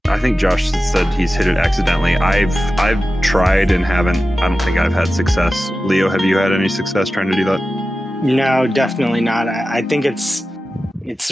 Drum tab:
HH |x-x-x-xx|x-x-x-xx|x-x-x-xx|--------|
CP |----x---|----x---|----x---|--------|
BD |o------o|-------o|o------o|--------|

HH |--------|--------|
CP |--------|--------|
BD |--------|--------|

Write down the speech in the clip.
I think Josh had said he's hit it accidentally. I've I've tried and haven't. I don't think I've had success. Leo, have you had any success trying to do that? No, definitely not. I, I think it's it's